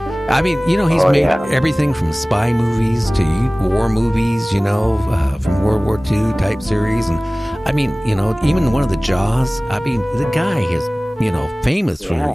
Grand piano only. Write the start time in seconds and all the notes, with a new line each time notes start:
Already playing: A3 G4 B4
0.06 D4 E4 A4
1.24 G3 C4 F4 A4
3.02 F3 A#3 D#4
3.07 G4
5.45 D3 G3 C4 E5
6.33 G3 B3 D4
8.42 D3 G3 C4 E5
10.22 B3 A4 C#5 E5